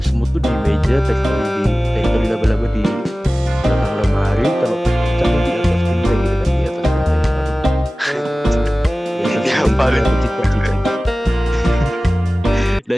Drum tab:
CC |----------------|x---------------|----------------|----------------|
HH |xxxxxxxxxxxx----|-xxxxxxxxxxxxxxx|xxxxxxxxxxxxxxxx|xxxxxxxxxxxxxxxx|
SD |----r-------o-oo|----r-------r---|----r-------r---|----r-------r---|
BD |----o-------o---|----o-------o---|----o-------o---|----o--o----o---|